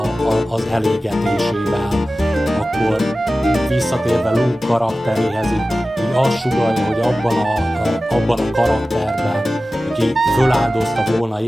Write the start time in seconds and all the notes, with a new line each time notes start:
0.04 A#1 D3 F3 A#3 D4 F4 A4
0.19 A#3 D4 A4
0.30 D3 F3 A#3 D4 A4
0.57 F1 D3 F3 A#3 D4 A4
0.84 D3 F3 A#3 D4 A4
1.10 A#1 F3 G#3 D4 F4 A#4
1.26 D4 F4 A#4 F5
1.38 F3 G#3 D4 F4 A#4 D5
1.53 G#4
1.65 C2 F3 G#3 D4 F4 A#4
1.91 D2 F3 G#3 D4 F4 A#4
2.08 C#5
2.18 D#2 D#3 G3 A#3 D4 G4 D5
2.33 A#3 D4 G4 C5
2.46 D#3 G3 A#3 D4 G4 D#5
2.62 F5
2.73 A#1 D#3 G3 A#3 D4 G4 G5
2.91 A#4
2.99 D#3 G3 A#3 D4 G4 D5
3.15 F5
3.27 C2 C3 G3 A#3 D#4 G4 D#5
3.43 A#3 D#4 G4 F5
3.54 C3 G3 A#3 D#4 G4 D5
3.70 C#5
3.80 F2 F3 C4 D#4 A4 C5
3.97 D5
4.08 F3 C4 D#4 A4 D#5
4.23 E5
4.34 A#1 D3 F3 A#3 D4 A4 D5
4.62 D3 F3 A#3 D4 A4
4.89 F1 D3 F3 A#3 D4 A4
5.04 C5
5.14 D3 F3 A#3 D4 A4 F5
5.31 A5
5.42 A#1 F3 G#3 D4 F4 A#4 G#5
5.58 G5
5.69 F3 G#3 D4 F4 A#4 F5
5.84 D#5
5.96 F1 F3 G#3 D4 F4 A#4 D5
6.13 D#5
6.23 F3 G#3 D4 F4 A#4 F5
6.41 F#5
6.50 D#2 D#3 G3 A#3 D4 G4 G5
6.76 D#3 G3 A#3 D4 G4
6.93 D5
7.03 A#1 D#3 G3 A#3 D4 G4 C5
7.11 D#5
7.19 G5
7.29 D#3 G3 A#3 D4 G4 A#5
7.44 A5
7.56 E2 E3 A#3 D4 G4 G5
7.74 F5
7.85 E3 A#3 D4 G4 E5
8.01 D5
8.10 A1 C#3 E3 A3 C#4 G4 C#5
8.26 E4
8.37 C#3 E3 A3 C#4 G4
8.54 C5
8.65 D2 D3 F3 C4 D4 A4
8.90 D3 F3 C4 D4 A4
9.07 F5
9.18 A1 D3 F3 C4 D4 A4
9.34 D5
9.45 D3 F3 C4 D4 A4 C5
9.72 D#2 D#3 F#3 C#4 D#4 A#4
9.90 D#5
10.00 D#3 F#3 C#4 D#4 A#4
10.16 A#5
10.26 G#1 D#3 F#3 C4 D#4 G#4
10.41 F#5
10.53 D#3 F#3 C4 D#4 G#4 F5
10.80 A#1 D3 F3 A#3 D4 A4
10.96 G5
11.06 D3 F3 A#3 D4 A4